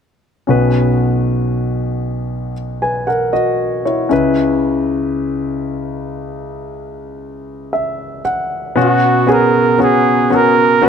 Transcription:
0.47 grand piano B1 B2 C#4 F#4 B4
2.82 grand piano B4 G#5
3.07 grand piano A#4 F#5
3.33 grand piano F#4 D#5
3.85 grand piano E4 C#5
4.09 grand piano C#2 C#3 C#4 E4 B4
7.73 grand piano E5
8.25 grand piano F#5
8.76 grand piano B2 B3 C#4 F#4
8.80 flugelhorn F#4
9.27 grand piano B3 C#4 G#4
9.31 flugelhorn A#4
9.79 grand piano B3 C#4 F#4
9.83 flugelhorn G#4
10.30 grand piano B3 C#4 F#4
10.35 flugelhorn A#4
10.82 grand piano B3 C#4 F#4

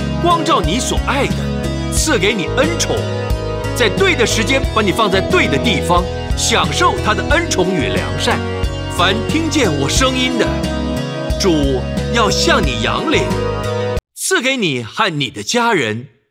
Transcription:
Already playing: fingered electric bass C#2, analog synth pad C#3 E3 G#3 B3 D#5, twelve-string acoustic guitar D#4
0.30 fingered electric bass C#3, twelve-string acoustic guitar C#4, closed hi-hat
0.64 fingered electric bass C#2, twelve-string acoustic guitar D#4, kick, closed hi-hat
0.97 fingered electric bass C#2, twelve-string acoustic guitar C#4, kick, closed hi-hat
1.30 fingered electric bass C#2, twelve-string acoustic guitar B3, snare, closed hi-hat
1.63 fingered electric bass C#2, twelve-string acoustic guitar E4, closed hi-hat
1.96 fingered electric bass G#1, analog synth pad G#3 F#4 A#4 B4, twelve-string acoustic guitar D#4, kick, closed hi-hat
2.31 closed hi-hat
2.47 fingered electric bass G#1
2.63 fingered electric bass G#1, twelve-string acoustic guitar C#4, snare, closed hi-hat
2.97 fingered electric bass G#2, twelve-string acoustic guitar B3, closed hi-hat
3.30 fingered electric bass G#1, twelve-string acoustic guitar D#4, kick, closed hi-hat
3.63 fingered electric bass G#1, twelve-string acoustic guitar C#4, closed hi-hat
3.97 fingered electric bass G#1, twelve-string acoustic guitar B3, snare, closed hi-hat
4.30 fingered electric bass G#1, twelve-string acoustic guitar E4, closed hi-hat
4.64 fingered electric bass E1, analog synth pad E3 B3 G#4, twelve-string acoustic guitar E4, kick, closed hi-hat
4.98 closed hi-hat
5.13 fingered electric bass E1
5.30 fingered electric bass E1, twelve-string acoustic guitar D#4, snare, closed hi-hat
5.63 fingered electric bass E2, twelve-string acoustic guitar B3, closed hi-hat
5.97 fingered electric bass E1, twelve-string acoustic guitar D#4, kick, closed hi-hat
6.30 fingered electric bass E1, twelve-string acoustic guitar C#4, kick, closed hi-hat
6.64 fingered electric bass E1, twelve-string acoustic guitar B3, snare, closed hi-hat
6.96 fingered electric bass E1, twelve-string acoustic guitar E4, closed hi-hat
7.30 fingered electric bass F#1, analog synth pad A#3 C#4, twelve-string acoustic guitar D#4, kick, closed hi-hat
7.64 closed hi-hat
7.80 fingered electric bass F#1
7.96 fingered electric bass F#1, twelve-string acoustic guitar C#4, snare, closed hi-hat
8.30 fingered electric bass F#2, twelve-string acoustic guitar A#3, closed hi-hat
8.63 fingered electric bass F#1, twelve-string acoustic guitar D#4, kick, closed hi-hat
8.96 fingered electric bass F#1, twelve-string acoustic guitar C#4, closed hi-hat
9.29 fingered electric bass F#1, twelve-string acoustic guitar A#3, snare, closed hi-hat
9.63 fingered electric bass F#1, twelve-string acoustic guitar D#4, closed hi-hat
9.95 fingered electric bass C#2, analog synth pad C#3 E3 G#3 B3 D#5, twelve-string acoustic guitar E4, kick, closed hi-hat
10.31 closed hi-hat
10.47 fingered electric bass C#2
10.63 fingered electric bass C#2, twelve-string acoustic guitar D#4, snare, closed hi-hat
10.97 fingered electric bass C#3, twelve-string acoustic guitar C#4, closed hi-hat
11.30 fingered electric bass C#2, twelve-string acoustic guitar D#4, kick, closed hi-hat
11.63 fingered electric bass C#2, twelve-string acoustic guitar C#4, kick, closed hi-hat
11.97 fingered electric bass C#2, twelve-string acoustic guitar B3, snare, closed hi-hat
12.30 fingered electric bass C#2, twelve-string acoustic guitar E4, closed hi-hat
12.63 fingered electric bass G#1, twelve-string acoustic guitar D#4, analog synth pad F#4 A#4 B4, kick, closed hi-hat
12.98 closed hi-hat
13.14 fingered electric bass G#1
13.30 fingered electric bass G#1, twelve-string acoustic guitar C#4, snare, closed hi-hat
13.64 fingered electric bass G#2, twelve-string acoustic guitar B3, closed hi-hat

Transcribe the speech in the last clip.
光照你所爱的，赐给你恩宠，在对的时间把你放在对的地方，享受他的恩宠与良善。凡听见我声音的，主要向你扬脸，赐给你和你的家人